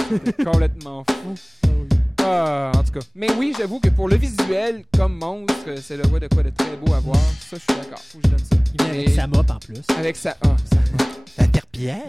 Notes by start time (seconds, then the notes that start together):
0.26 closed hi-hat
0.53 kick, closed hi-hat
0.81 closed hi-hat
1.09 snare, clap, closed hi-hat
1.36 open hi-hat
1.63 kick, closed hi-hat
1.91 kick, closed hi-hat
2.18 snare, clap, closed hi-hat
2.46 closed hi-hat
2.74 kick, closed hi-hat
3.01 closed hi-hat
3.28 snare, clap, closed hi-hat
3.55 clap, open hi-hat
3.83 kick, closed hi-hat
4.11 kick, closed hi-hat
4.38 snare, clap, closed hi-hat
4.66 closed hi-hat
4.94 kick, closed hi-hat
5.21 closed hi-hat
5.49 snare, clap, closed hi-hat
5.76 open hi-hat
6.04 kick, closed hi-hat
6.31 kick, closed hi-hat
6.59 snare, clap, closed hi-hat
6.86 kick, open hi-hat
7.14 kick, closed hi-hat, crash
7.28 closed hi-hat
7.41 closed hi-hat
7.55 closed hi-hat
7.69 snare, clap, closed hi-hat
7.83 closed hi-hat
7.97 open hi-hat
8.10 closed hi-hat
8.24 kick, closed hi-hat
8.38 closed hi-hat
8.51 kick, closed hi-hat
8.66 closed hi-hat
8.79 snare, clap, closed hi-hat
8.93 closed hi-hat
9.06 kick, open hi-hat
9.20 closed hi-hat
9.34 kick, closed hi-hat
9.48 closed hi-hat
9.62 closed hi-hat
9.75 closed hi-hat
9.89 snare, clap, closed hi-hat
10.03 closed hi-hat
10.17 open hi-hat
10.30 closed hi-hat
10.44 kick, closed hi-hat
10.58 closed hi-hat
10.71 kick, closed hi-hat
10.86 closed hi-hat
10.99 snare, clap, closed hi-hat
11.13 closed hi-hat
11.27 open hi-hat
11.40 kick, closed hi-hat